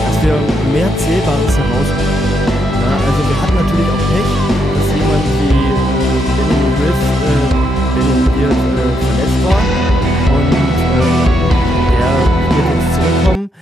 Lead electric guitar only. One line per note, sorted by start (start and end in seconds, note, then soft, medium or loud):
1.49 2.53 G5 medium
2.48 2.97 E5 medium
2.98 3.37 D5 medium
3.37 3.48 C#5 medium
3.49 4.46 D5 medium
9.51 9.98 B4 loud
10.27 10.51 E5 loud
10.52 11.00 E5 loud
11.00 11.25 D5 loud
11.25 11.52 C#5 medium
11.50 11.99 B4 medium
12.00 12.72 B4 medium